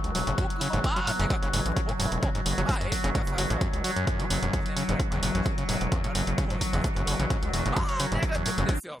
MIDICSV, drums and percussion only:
0, 0, Header, 1, 2, 480
1, 0, Start_track
1, 0, Key_signature, 3, "minor"
1, 0, Tempo, 461538
1, 876, Time_signature, 4, 2, 24, 8
1, 9159, End_track
2, 0, Start_track
2, 0, Title_t, "Drums"
2, 43, Note_on_c, 9, 42, 54
2, 147, Note_off_c, 9, 42, 0
2, 155, Note_on_c, 9, 46, 108
2, 259, Note_off_c, 9, 46, 0
2, 283, Note_on_c, 9, 42, 55
2, 387, Note_off_c, 9, 42, 0
2, 395, Note_on_c, 9, 36, 127
2, 395, Note_on_c, 9, 42, 82
2, 499, Note_off_c, 9, 36, 0
2, 499, Note_off_c, 9, 42, 0
2, 523, Note_on_c, 9, 42, 57
2, 627, Note_off_c, 9, 42, 0
2, 635, Note_on_c, 9, 46, 93
2, 739, Note_off_c, 9, 46, 0
2, 762, Note_on_c, 9, 42, 51
2, 866, Note_off_c, 9, 42, 0
2, 875, Note_on_c, 9, 36, 123
2, 875, Note_on_c, 9, 42, 79
2, 979, Note_off_c, 9, 36, 0
2, 979, Note_off_c, 9, 42, 0
2, 1003, Note_on_c, 9, 42, 52
2, 1107, Note_off_c, 9, 42, 0
2, 1115, Note_on_c, 9, 46, 106
2, 1219, Note_off_c, 9, 46, 0
2, 1243, Note_on_c, 9, 42, 53
2, 1347, Note_off_c, 9, 42, 0
2, 1355, Note_on_c, 9, 36, 127
2, 1355, Note_on_c, 9, 42, 83
2, 1459, Note_off_c, 9, 36, 0
2, 1459, Note_off_c, 9, 42, 0
2, 1483, Note_on_c, 9, 42, 54
2, 1587, Note_off_c, 9, 42, 0
2, 1596, Note_on_c, 9, 46, 99
2, 1700, Note_off_c, 9, 46, 0
2, 1723, Note_on_c, 9, 42, 52
2, 1827, Note_off_c, 9, 42, 0
2, 1835, Note_on_c, 9, 36, 124
2, 1836, Note_on_c, 9, 42, 80
2, 1939, Note_off_c, 9, 36, 0
2, 1940, Note_off_c, 9, 42, 0
2, 1963, Note_on_c, 9, 42, 53
2, 2067, Note_off_c, 9, 42, 0
2, 2076, Note_on_c, 9, 46, 114
2, 2180, Note_off_c, 9, 46, 0
2, 2204, Note_on_c, 9, 42, 53
2, 2308, Note_off_c, 9, 42, 0
2, 2316, Note_on_c, 9, 36, 127
2, 2316, Note_on_c, 9, 42, 72
2, 2420, Note_off_c, 9, 36, 0
2, 2420, Note_off_c, 9, 42, 0
2, 2444, Note_on_c, 9, 42, 56
2, 2548, Note_off_c, 9, 42, 0
2, 2556, Note_on_c, 9, 46, 92
2, 2660, Note_off_c, 9, 46, 0
2, 2684, Note_on_c, 9, 42, 49
2, 2788, Note_off_c, 9, 42, 0
2, 2796, Note_on_c, 9, 36, 120
2, 2796, Note_on_c, 9, 42, 75
2, 2900, Note_off_c, 9, 36, 0
2, 2900, Note_off_c, 9, 42, 0
2, 2924, Note_on_c, 9, 42, 53
2, 3028, Note_off_c, 9, 42, 0
2, 3036, Note_on_c, 9, 36, 63
2, 3036, Note_on_c, 9, 46, 109
2, 3140, Note_off_c, 9, 36, 0
2, 3140, Note_off_c, 9, 46, 0
2, 3164, Note_on_c, 9, 42, 53
2, 3268, Note_off_c, 9, 42, 0
2, 3276, Note_on_c, 9, 36, 127
2, 3277, Note_on_c, 9, 42, 80
2, 3380, Note_off_c, 9, 36, 0
2, 3381, Note_off_c, 9, 42, 0
2, 3404, Note_on_c, 9, 42, 54
2, 3508, Note_off_c, 9, 42, 0
2, 3517, Note_on_c, 9, 46, 94
2, 3621, Note_off_c, 9, 46, 0
2, 3644, Note_on_c, 9, 42, 54
2, 3748, Note_off_c, 9, 42, 0
2, 3756, Note_on_c, 9, 36, 127
2, 3756, Note_on_c, 9, 42, 80
2, 3860, Note_off_c, 9, 36, 0
2, 3860, Note_off_c, 9, 42, 0
2, 3884, Note_on_c, 9, 42, 53
2, 3988, Note_off_c, 9, 42, 0
2, 3997, Note_on_c, 9, 46, 109
2, 4101, Note_off_c, 9, 46, 0
2, 4124, Note_on_c, 9, 42, 51
2, 4228, Note_off_c, 9, 42, 0
2, 4236, Note_on_c, 9, 36, 125
2, 4236, Note_on_c, 9, 42, 78
2, 4340, Note_off_c, 9, 36, 0
2, 4340, Note_off_c, 9, 42, 0
2, 4364, Note_on_c, 9, 42, 54
2, 4468, Note_off_c, 9, 42, 0
2, 4476, Note_on_c, 9, 46, 93
2, 4580, Note_off_c, 9, 46, 0
2, 4603, Note_on_c, 9, 42, 48
2, 4707, Note_off_c, 9, 42, 0
2, 4715, Note_on_c, 9, 36, 125
2, 4716, Note_on_c, 9, 42, 77
2, 4819, Note_off_c, 9, 36, 0
2, 4820, Note_off_c, 9, 42, 0
2, 4844, Note_on_c, 9, 42, 51
2, 4948, Note_off_c, 9, 42, 0
2, 4956, Note_on_c, 9, 46, 106
2, 5060, Note_off_c, 9, 46, 0
2, 5084, Note_on_c, 9, 42, 51
2, 5188, Note_off_c, 9, 42, 0
2, 5195, Note_on_c, 9, 36, 115
2, 5196, Note_on_c, 9, 42, 77
2, 5299, Note_off_c, 9, 36, 0
2, 5300, Note_off_c, 9, 42, 0
2, 5323, Note_on_c, 9, 42, 50
2, 5427, Note_off_c, 9, 42, 0
2, 5436, Note_on_c, 9, 46, 96
2, 5540, Note_off_c, 9, 46, 0
2, 5563, Note_on_c, 9, 42, 48
2, 5667, Note_off_c, 9, 42, 0
2, 5675, Note_on_c, 9, 36, 120
2, 5676, Note_on_c, 9, 42, 71
2, 5779, Note_off_c, 9, 36, 0
2, 5780, Note_off_c, 9, 42, 0
2, 5803, Note_on_c, 9, 42, 53
2, 5907, Note_off_c, 9, 42, 0
2, 5915, Note_on_c, 9, 46, 101
2, 6019, Note_off_c, 9, 46, 0
2, 6043, Note_on_c, 9, 42, 49
2, 6147, Note_off_c, 9, 42, 0
2, 6155, Note_on_c, 9, 36, 123
2, 6156, Note_on_c, 9, 42, 73
2, 6259, Note_off_c, 9, 36, 0
2, 6260, Note_off_c, 9, 42, 0
2, 6283, Note_on_c, 9, 42, 52
2, 6387, Note_off_c, 9, 42, 0
2, 6396, Note_on_c, 9, 46, 93
2, 6500, Note_off_c, 9, 46, 0
2, 6524, Note_on_c, 9, 42, 49
2, 6628, Note_off_c, 9, 42, 0
2, 6635, Note_on_c, 9, 36, 117
2, 6636, Note_on_c, 9, 42, 74
2, 6739, Note_off_c, 9, 36, 0
2, 6740, Note_off_c, 9, 42, 0
2, 6763, Note_on_c, 9, 42, 48
2, 6867, Note_off_c, 9, 42, 0
2, 6875, Note_on_c, 9, 36, 60
2, 6876, Note_on_c, 9, 46, 109
2, 6979, Note_off_c, 9, 36, 0
2, 6980, Note_off_c, 9, 46, 0
2, 7003, Note_on_c, 9, 42, 50
2, 7107, Note_off_c, 9, 42, 0
2, 7115, Note_on_c, 9, 36, 114
2, 7116, Note_on_c, 9, 42, 77
2, 7219, Note_off_c, 9, 36, 0
2, 7220, Note_off_c, 9, 42, 0
2, 7243, Note_on_c, 9, 42, 52
2, 7347, Note_off_c, 9, 42, 0
2, 7356, Note_on_c, 9, 46, 92
2, 7460, Note_off_c, 9, 46, 0
2, 7483, Note_on_c, 9, 42, 48
2, 7587, Note_off_c, 9, 42, 0
2, 7595, Note_on_c, 9, 36, 118
2, 7596, Note_on_c, 9, 42, 73
2, 7699, Note_off_c, 9, 36, 0
2, 7700, Note_off_c, 9, 42, 0
2, 7723, Note_on_c, 9, 42, 50
2, 7827, Note_off_c, 9, 42, 0
2, 7836, Note_on_c, 9, 46, 97
2, 7940, Note_off_c, 9, 46, 0
2, 7963, Note_on_c, 9, 42, 49
2, 8067, Note_off_c, 9, 42, 0
2, 8075, Note_on_c, 9, 36, 118
2, 8076, Note_on_c, 9, 42, 76
2, 8179, Note_off_c, 9, 36, 0
2, 8180, Note_off_c, 9, 42, 0
2, 8203, Note_on_c, 9, 42, 49
2, 8307, Note_off_c, 9, 42, 0
2, 8316, Note_on_c, 9, 46, 93
2, 8420, Note_off_c, 9, 46, 0
2, 8443, Note_on_c, 9, 42, 46
2, 8547, Note_off_c, 9, 42, 0
2, 8555, Note_on_c, 9, 36, 111
2, 8556, Note_on_c, 9, 42, 75
2, 8659, Note_off_c, 9, 36, 0
2, 8660, Note_off_c, 9, 42, 0
2, 8683, Note_on_c, 9, 42, 52
2, 8787, Note_off_c, 9, 42, 0
2, 8795, Note_on_c, 9, 46, 107
2, 8899, Note_off_c, 9, 46, 0
2, 8923, Note_on_c, 9, 42, 52
2, 9027, Note_off_c, 9, 42, 0
2, 9035, Note_on_c, 9, 42, 80
2, 9036, Note_on_c, 9, 36, 115
2, 9139, Note_off_c, 9, 42, 0
2, 9140, Note_off_c, 9, 36, 0
2, 9159, End_track
0, 0, End_of_file